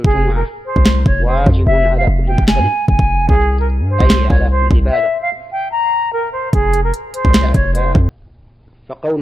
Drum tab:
HH |----------------|----------------|----------------|----------------|
CP |--------x-------|--------x-------|--------x-------|----------------|
SD |--------o-------|--------o-------|--------o-------|----------------|
BD |o------o--o---o-|-------o----oo--|o------o--o---o-|----------------|

HH |x-x-x-x-x-x-x---|
CP |--------x-------|
SD |--------o-------|
BD |o------o--o---o-|